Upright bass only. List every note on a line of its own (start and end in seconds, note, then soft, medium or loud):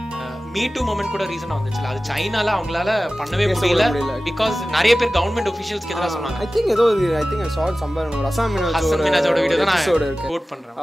0.00 0.74 D#2 loud
0.80 1.45 D#2 medium
1.48 2.57 G#1 loud
2.63 3.06 B1 medium
3.09 3.30 A#1 medium
3.31 4.40 G#1 medium
4.46 5.11 D#2 medium
5.15 6.23 E2 loud
6.28 6.94 B1 medium
6.98 8.06 C#2 medium
8.12 8.77 G#1 medium
8.81 9.89 D#2 loud
9.95 10.29 A#1 medium